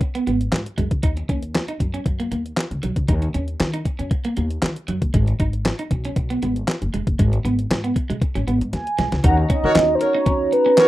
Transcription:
0.01 muted clean electric guitar stroke, kick, closed hi-hat
0.15 clean electric guitar B3, closed hi-hat
0.27 upright bass G#1, clean electric guitar B3, closed hi-hat
0.41 closed hi-hat
0.52 upright bass G#2, snare, clap, closed hi-hat
0.66 closed hi-hat
0.78 upright bass F#2, clean electric guitar G#3, kick, closed hi-hat
0.91 upright bass C#2, kick, closed hi-hat
1.03 upright bass D#2, clean electric guitar D#4, kick, closed hi-hat
1.17 muted clean electric guitar stroke, closed hi-hat
1.29 upright bass D#2, clean electric guitar C#4, kick, closed hi-hat
1.43 closed hi-hat
1.55 snare, clap, closed hi-hat
1.68 clean electric guitar D#4, closed hi-hat
1.80 upright bass F#2, muted clean electric guitar stroke, kick, closed hi-hat
1.94 clean electric guitar C#4, closed hi-hat
2.06 upright bass F#2, muted clean electric guitar stroke, kick, closed hi-hat
2.20 clean electric guitar A#3, closed hi-hat
2.32 upright bass D#2, clean electric guitar A#3, closed hi-hat
2.46 closed hi-hat
2.57 snare, clap, closed hi-hat
2.71 upright bass C#2, closed hi-hat
2.83 upright bass B1, clean electric guitar F#3, closed hi-hat
2.96 upright bass C#2, kick, closed hi-hat
3.08 upright bass D#2, clean electric guitar D#4, kick, closed hi-hat
3.22 muted clean electric guitar stroke, closed hi-hat
3.34 upright bass D#2, clean electric guitar C#4, closed hi-hat
3.48 closed hi-hat
3.60 upright bass D#3, snare, clap, closed hi-hat
3.74 clean electric guitar D#4, closed hi-hat
3.85 muted clean electric guitar stroke, kick, closed hi-hat
3.99 upright bass F#2, clean electric guitar C#4, closed hi-hat
4.11 muted clean electric guitar stroke, kick, closed hi-hat
4.25 clean electric guitar A#3, closed hi-hat
4.37 upright bass D#2, clean electric guitar A#3, closed hi-hat
4.50 closed hi-hat
4.62 upright bass D#3, snare, clap, closed hi-hat
4.76 closed hi-hat
4.88 upright bass F#2, clean electric guitar F#3, closed hi-hat
5.02 upright bass F#1, kick, closed hi-hat
5.14 upright bass G#1, clean electric guitar G#3, kick, closed hi-hat
5.27 muted clean electric guitar stroke, closed hi-hat
5.40 upright bass G#1, clean electric guitar D#4, kick, closed hi-hat
5.53 closed hi-hat
5.65 snare, clap, closed hi-hat
5.79 clean electric guitar D#4, closed hi-hat
5.91 upright bass B1, muted clean electric guitar stroke, kick, closed hi-hat
6.05 clean electric guitar C#4, closed hi-hat
6.16 upright bass B1, muted clean electric guitar stroke, kick, closed hi-hat
6.30 clean electric guitar B3, closed hi-hat
6.42 upright bass G#1, clean electric guitar B3, closed hi-hat
6.56 closed hi-hat
6.68 snare, clap, closed hi-hat
6.82 upright bass F#1, closed hi-hat
6.94 upright bass E1, clean electric guitar G#3, closed hi-hat
7.07 upright bass F#1, kick, closed hi-hat
7.19 upright bass G#1, clean electric guitar G#3, kick, closed hi-hat
7.33 muted clean electric guitar stroke, closed hi-hat
7.45 upright bass G#1, clean electric guitar B3, closed hi-hat
7.59 closed hi-hat
7.71 upright bass G#2, snare, clap, closed hi-hat
7.84 clean electric guitar B3, closed hi-hat
7.96 muted clean electric guitar stroke, kick, closed hi-hat
8.10 upright bass B1, clean electric guitar G#3, closed hi-hat
8.22 muted clean electric guitar stroke, kick, closed hi-hat
8.35 upright bass G#1, clean electric guitar C#4, closed hi-hat
8.48 upright bass G#1, clean electric guitar B3, closed hi-hat
8.61 upright bass G#2, closed hi-hat
8.73 upright bass D#2, soft synth lead G#5, snare, closed hi-hat
8.87 closed hi-hat
8.98 upright bass B1, clean electric guitar G#3, snare, closed hi-hat
9.12 upright bass C#2, snare, closed hi-hat
9.23 upright bass D#2, analog polysynth C#4 D#4 F#4 A#5, clean electric guitar D#4, soft synth lead F#5, kick, closed hi-hat
9.38 muted clean electric guitar stroke
9.50 clean electric guitar C#4, soft synth lead D#5, kick, closed hi-hat
9.63 upright bass D#3, horn section F#4 A#4 C#5
9.75 upright bass D#2, clean electric guitar C#4, snare, clap, closed hi-hat
9.95 soft synth lead C5
10.01 horn section F#4 A#4 C#5, soft synth lead C#5, muted clean electric guitar stroke, closed hi-hat
10.14 clean electric guitar D#4
10.26 upright bass D#2, clean electric guitar C#4, kick, closed hi-hat
10.52 soft synth lead B4, muted clean electric guitar stroke, closed hi-hat
10.66 clean electric guitar C#4
10.78 horn section F#4 A#4 C#5, snare, clap, closed hi-hat

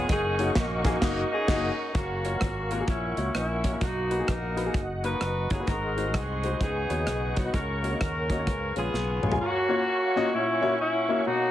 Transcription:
0.08 fingered electric bass F#1, saxophone section C#4 D#4 G#4, tonewheel organ A#4 D#5 F#5 C#6, kick, closed hi-hat
0.39 grand piano A#3 D#4 F#4 C#5, closed hi-hat
0.55 fingered electric bass A#1, saxophone section A#3 D#4 F#4, kick, snare, closed hi-hat
0.85 grand piano A#3 D#4 F#4 G#4, kick, snare, closed hi-hat
1.01 fingered electric bass F#1, grand piano A#3 D#4 F#4, kick, snare, crash
1.31 saxophone section C#4 D#4 G#4
1.48 fingered electric bass F#1, grand piano A#3 D#4 F#4 D#5, kick, snare, crash
1.93 fingered electric bass F#1, saxophone section A#3 C#4 F#4, tonewheel organ A#4 F5 F#5 C#6, kick, closed hi-hat
2.24 grand piano A#3 F4 F#4 C#5, closed hi-hat
2.33 grand piano A#3 F4 F#4 C#5
2.41 fingered electric bass G#1, kick, cross-stick, closed hi-hat
2.71 grand piano A#3 F4 F#4 A#4, closed hi-hat
2.79 grand piano A#3 F4 F#4 G#4
2.88 fingered electric bass A#1, grand piano A#2, saxophone section C#4 E4, tonewheel organ E5, kick, closed hi-hat
3.17 fingered electric bass C#2, grand piano A#3 E4 F#4 C#5, closed hi-hat
3.35 fingered electric bass A#1, saxophone section C#4 E4, cross-stick, closed hi-hat
3.64 grand piano A#3 E4 F#4 C#5, kick, closed hi-hat
3.72 grand piano A#3 E4 F#4 A#4
3.81 fingered electric bass B1, grand piano B2, saxophone section A#3 D#4 F#4, tonewheel organ F#4 D#5 F#5, kick, closed hi-hat
4.10 grand piano A#3 D#4 F#4 B4, closed hi-hat
4.18 grand piano A#3 D#4 F#4 G#4
4.28 fingered electric bass A#1, saxophone section D#4 F#4 A#4, kick, cross-stick, closed hi-hat
4.56 grand piano A#3 D#4 F#4 B4, cross-stick, closed hi-hat
4.65 grand piano A#3 D#4 F#4 G#4
4.74 fingered electric bass F#1, kick, closed hi-hat
5.03 grand piano A#3 D#4 F#4 B4, saxophone section D#4 F#4 B4, closed hi-hat
5.21 fingered electric bass F#1, cross-stick, closed hi-hat
5.50 fingered electric bass G1, grand piano A#3 D#4 F#4 C#5, saxophone section G#4, kick, closed hi-hat
5.59 grand piano A#3 D#4 F#4 B4
5.67 fingered electric bass G#1, grand piano G#2, saxophone section D#4 F#4 A#4, tonewheel organ G#4 C6, kick, closed hi-hat
5.96 grand piano G#3 D#4 F#4 C5, closed hi-hat
6.05 grand piano G#3 D#4 F#4 D#5
6.14 fingered electric bass C2, saxophone section C4 D#4 G#4, kick, cross-stick, closed hi-hat
6.43 grand piano G#3 D#4 F#4 C5, closed hi-hat
6.52 grand piano G#3 D#4 F#4 C5
6.61 fingered electric bass C#2, grand piano C#3, saxophone section B3 D#4 G#4, tonewheel organ B4 C#6, kick, closed hi-hat
6.89 fingered electric bass D#2, grand piano B3 D#4 F#4 C#5, closed hi-hat
7.07 fingered electric bass B1, cross-stick, closed hi-hat
7.35 fingered electric bass C2, grand piano B3 D#4 F#4 C#5, saxophone section F#4, kick, closed hi-hat
7.44 grand piano B3 D#4 F#4 D#5
7.53 fingered electric bass C#2, grand piano C#3, saxophone section C#4 F#4 A#4, tonewheel organ A#4 C#5 C#6, kick, closed hi-hat
7.82 grand piano A#3 C#4 F#4 C#5, closed hi-hat
7.91 grand piano A#3 C#4 F#4 D#5
8.00 fingered electric bass D#2, saxophone section C#4 F#4 A#4, kick, cross-stick, closed hi-hat
8.30 grand piano A#3 C#4 F#4 D#5, kick, closed hi-hat
8.38 grand piano A#3 C#4 F#4 C#5
8.46 fingered electric bass C#2, grand piano C#3, tonewheel organ B4 F5 G#5, kick, closed hi-hat
8.76 fingered electric bass A#1, grand piano G#3 C#4 F4 B4, saxophone section B3 F4 G#4, closed hi-hat
8.94 fingered electric bass B1, snare
9.22 fingered electric bass A#1, grand piano G#3 C#4 F4 G#4, mid tom
9.31 grand piano G#3 C#4 F4 G#4, floor tom
9.40 saxophone section A#3 C#4 F#4, tonewheel organ C#5 F5 F#5 C#6
9.68 grand piano A#3 C#4 F4 F#4 C#5
10.16 grand piano A#3 C#4 F4 F#4 D#5
10.33 grand piano A#2, saxophone section C#4 E4, tonewheel organ E5
10.61 grand piano A#3 C#4 E4 F#4 C#5
10.80 saxophone section C#4 E4
11.08 grand piano A#3 C#4 E4 F#4 C#5
11.26 grand piano B2, saxophone section A#3 D#4 F#4, tonewheel organ D#5

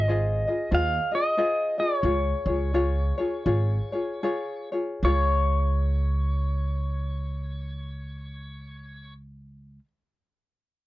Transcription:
Already playing: upright bass G#1, pedal steel guitar D#5
0.08 ukulele F4 G#4 C5 D#5
0.47 ukulele F4 G#4 D#5
0.71 upright bass D#2, ukulele F4 G#4 C5 D#5, pedal steel guitar F5
1.11 ukulele F4 G#4 D#5, pedal steel guitar D#5
1.37 ukulele F4 G#4 C5 D#5
1.78 ukulele F4 G#4 D#5, pedal steel guitar D5
1.98 pedal steel guitar C#5
2.03 upright bass C#2, ukulele F4 G#4 C#5
2.46 upright bass C#2, ukulele F4 G#4 C#5
2.74 ukulele F4 G#4 C#5
3.18 ukulele F4 G#4 C#5
3.46 upright bass G#1, ukulele F4 G#4 C#5
3.92 ukulele F4 G#4 C#5
4.23 ukulele F4 G#4 C#5
4.72 ukulele F4 G#4 C#5
5.03 upright bass C#2, ukulele F4 G#4, pedal steel guitar C#5
5.08 ukulele C#5

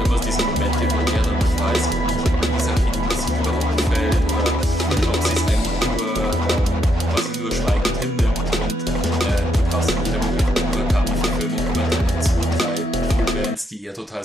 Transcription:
Already playing: synth drone E3 B3, ambient pad B5
0.05 wobble bass E1, synth drone B4, kick, closed hi-hat
0.22 closed hi-hat
0.31 snare
0.39 snare, closed hi-hat
0.47 cross-stick, snare
0.56 wobble bass D2, closed hi-hat
0.65 closed hi-hat
0.73 closed hi-hat
0.82 cross-stick, closed hi-hat
0.90 closed hi-hat
0.99 snare
1.07 snare, closed hi-hat
1.15 kick
1.24 closed hi-hat
1.41 kick, closed hi-hat
1.58 closed hi-hat
1.66 snare
1.75 snare, closed hi-hat
1.83 cross-stick
1.92 wobble bass E1, closed hi-hat
2.09 closed hi-hat
2.17 snare
2.26 wobble bass D2, kick, snare, closed hi-hat
2.34 cross-stick
2.42 snare, closed hi-hat
2.51 snare
2.59 cross-stick, closed hi-hat
2.76 wobble bass E1, synth drone D4, kick, closed hi-hat
2.94 closed hi-hat
3.02 snare
3.10 snare, closed hi-hat
3.19 cross-stick, snare
3.27 wobble bass D2, closed hi-hat
3.36 closed hi-hat
3.44 closed hi-hat
3.53 cross-stick, closed hi-hat
3.60 closed hi-hat
3.70 snare
3.78 snare, closed hi-hat
3.87 kick
3.95 closed hi-hat
4.12 kick, closed hi-hat
4.29 closed hi-hat
4.38 snare
4.46 snare, closed hi-hat
4.55 cross-stick
4.63 wobble bass E2, kick, closed hi-hat
4.80 snare, closed hi-hat
4.89 snare
4.91 snare
4.97 kick, snare, closed hi-hat
5.03 snare
5.05 snare
5.14 snare, closed hi-hat
5.23 snare, closed hi-hat
5.31 closed hi-hat
5.36 snare
5.48 wobble bass E1, synth drone E3 B3 B4, kick, closed hi-hat, crash
5.65 closed hi-hat
5.73 snare
5.81 snare, closed hi-hat
5.90 cross-stick, snare
5.99 closed hi-hat
6.07 closed hi-hat
6.15 wobble bass E1, closed hi-hat
6.24 cross-stick, closed hi-hat
6.32 wobble bass E2, closed hi-hat
6.41 snare
6.49 snare, closed hi-hat
6.58 kick
6.66 closed hi-hat
6.83 kick, closed hi-hat
7.00 closed hi-hat
7.09 snare
7.17 snare, closed hi-hat
7.26 cross-stick
7.34 closed hi-hat
7.51 wobble bass E1, closed hi-hat
7.60 snare
7.68 kick, snare, closed hi-hat
7.77 cross-stick
7.85 snare, closed hi-hat
7.93 snare
8.02 cross-stick, closed hi-hat
8.19 wobble bass E1, kick, closed hi-hat
8.36 closed hi-hat
8.45 snare
8.52 snare, closed hi-hat
8.61 cross-stick, snare
8.70 closed hi-hat
8.87 wobble bass E1, closed hi-hat
8.95 cross-stick
9.04 wobble bass E2, snare, closed hi-hat
9.12 snare, closed hi-hat
9.21 snare, closed hi-hat
9.28 kick, snare, closed hi-hat
9.37 closed hi-hat
9.54 kick, closed hi-hat
9.71 closed hi-hat
9.79 snare
9.88 wobble bass E1, snare, closed hi-hat
9.97 cross-stick
10.05 wobble bass E1, snare, closed hi-hat
10.22 snare, closed hi-hat
10.31 snare
10.39 kick, snare, closed hi-hat
10.48 cross-stick
10.56 snare, closed hi-hat
10.64 wobble bass D#1
10.73 cross-stick, closed hi-hat
10.90 wobble bass E1, synth drone E5, kick, closed hi-hat
11.07 closed hi-hat
11.15 snare
11.24 snare, closed hi-hat
11.32 cross-stick, snare
11.41 closed hi-hat
11.49 closed hi-hat
11.58 wobble bass E1, closed hi-hat
11.66 cross-stick, closed hi-hat
11.75 wobble bass E2, closed hi-hat
11.84 snare
11.92 snare, closed hi-hat
12.00 kick
12.09 closed hi-hat
12.26 kick, closed hi-hat
12.43 closed hi-hat
12.50 snare
12.60 snare, closed hi-hat
12.68 cross-stick
12.77 closed hi-hat
12.93 wobble bass E1, closed hi-hat
13.02 snare
13.10 kick, snare, closed hi-hat
13.19 cross-stick
13.27 snare, closed hi-hat
13.36 snare
13.44 cross-stick, closed hi-hat

